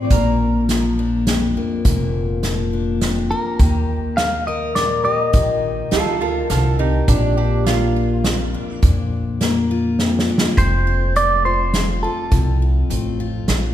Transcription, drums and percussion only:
0.10 kick loud
0.10 closed hi-hat medium
0.69 snare medium
0.69 closed hi-hat medium
1.27 snare medium
1.27 closed hi-hat medium
1.85 kick loud
1.85 closed hi-hat medium
2.43 snare medium
2.43 closed hi-hat medium
3.01 snare medium
3.01 closed hi-hat medium
3.59 kick loud
3.59 closed hi-hat medium
4.18 snare medium
4.18 closed hi-hat medium
4.76 snare medium
4.76 closed hi-hat medium
5.33 kick loud
5.33 closed hi-hat medium
5.92 snare medium
5.92 closed hi-hat medium
6.50 snare medium
6.50 closed hi-hat medium
7.08 kick loud
7.08 closed hi-hat medium
7.66 snare medium
7.66 closed hi-hat medium
8.24 snare medium
8.24 closed hi-hat medium
8.83 kick loud
8.83 closed hi-hat medium
9.41 snare medium
9.41 closed hi-hat medium
9.99 snare medium
10.19 snare medium
10.38 snare loud
10.57 kick loud
10.57 closed hi-hat medium
11.16 closed hi-hat medium
11.74 snare medium
11.74 closed hi-hat medium
12.31 kick loud
12.31 closed hi-hat medium
12.90 closed hi-hat medium
13.48 snare medium
13.48 closed hi-hat medium

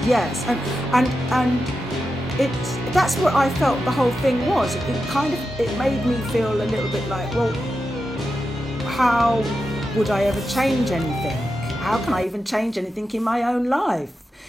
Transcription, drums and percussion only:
0.02 kick loud
0.02 crash loud
0.24 snare soft
0.42 ride medium
0.65 snare loud
0.65 ride loud
1.05 kick loud
1.05 ride medium
1.18 snare soft
1.28 ride loud
1.68 kick loud
1.68 ride medium
1.90 snare loud
1.90 ride loud
2.31 kick loud
2.31 ride medium
2.54 kick loud
2.54 ride loud
2.93 kick loud
2.93 ride medium
3.16 snare loud
3.16 ride loud
3.55 kick loud
3.55 ride medium
3.68 snare soft
3.78 high tom medium
4.18 kick medium
4.40 mid tom medium
4.62 snare medium
4.81 kick loud
4.93 snare medium
5.03 kick medium
5.03 crash loud
5.66 snare loud
5.66 open hi-hat medium
6.28 kick loud
6.28 open hi-hat medium
6.69 kick loud
6.92 snare loud
6.92 open hi-hat medium
7.32 kick loud
7.45 snare soft
7.55 kick loud
7.55 open hi-hat medium
8.18 snare loud
8.18 open hi-hat medium
8.80 kick loud
8.80 open hi-hat medium
9.20 kick loud
9.42 snare loud
9.42 open hi-hat medium
9.83 kick loud
10.05 kick loud
10.05 open hi-hat medium
10.67 snare loud
10.67 open hi-hat medium
11.30 kick loud
11.30 open hi-hat medium
11.70 kick loud
11.91 snare loud
11.91 open hi-hat medium

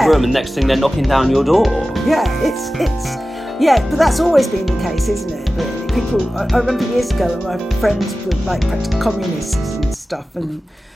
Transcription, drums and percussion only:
0.01 closed hi-hat medium
0.13 kick medium
0.13 closed hi-hat medium
0.32 closed hi-hat medium
0.44 closed hi-hat medium
0.62 kick loud
0.62 closed hi-hat medium
0.74 snare loud
0.92 closed hi-hat medium
1.04 kick medium
1.04 open hi-hat medium
1.23 closed hi-hat medium
1.35 closed hi-hat medium
1.53 closed hi-hat medium
1.65 kick medium
1.65 closed hi-hat medium
1.84 closed hi-hat medium
1.96 snare loud
2.14 closed hi-hat medium
2.26 kick medium
2.26 open hi-hat medium
2.44 closed hi-hat medium
2.56 closed hi-hat medium
2.74 closed hi-hat medium
2.86 kick medium
2.86 closed hi-hat medium
3.05 closed hi-hat medium
3.77 kick loud
3.77 closed hi-hat medium
3.95 closed hi-hat medium
4.07 kick loud
4.07 closed hi-hat medium
4.26 closed hi-hat medium
4.38 snare loud
4.56 closed hi-hat medium
4.68 kick medium
4.68 closed hi-hat medium
4.86 closed hi-hat medium
4.98 kick medium
4.98 closed hi-hat medium
5.17 closed hi-hat soft
5.28 closed hi-hat medium
5.47 kick loud
5.47 closed hi-hat medium
5.58 snare loud
5.77 closed hi-hat soft
5.89 kick loud
5.89 open hi-hat medium
6.08 closed hi-hat medium
6.19 closed hi-hat loud
6.38 closed hi-hat medium
6.50 kick loud
6.50 closed hi-hat medium
6.68 closed hi-hat medium
6.80 snare medium
6.98 closed hi-hat medium
7.10 kick medium
7.10 closed hi-hat medium
7.29 closed hi-hat medium
7.41 closed hi-hat medium
7.59 closed hi-hat medium
7.71 kick medium
7.71 snare medium
7.71 closed hi-hat medium
7.89 closed hi-hat medium
8.01 snare loud
8.19 closed hi-hat medium
8.31 kick loud
8.31 open hi-hat medium
8.50 closed hi-hat soft
8.62 kick loud
8.62 closed hi-hat medium
8.80 closed hi-hat medium
8.92 kick loud
8.92 closed hi-hat medium
9.10 closed hi-hat medium
9.22 snare medium
9.41 closed hi-hat medium
9.53 kick medium
9.53 closed hi-hat medium
9.71 closed hi-hat medium
9.83 kick medium
9.83 closed hi-hat medium

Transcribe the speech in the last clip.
their room, and next thing they're knocking down your door. Yeah, it's it's yeah, but that's always been the case, isn't it? Really, people. I, I remember years ago when my friends were like communists and stuff, and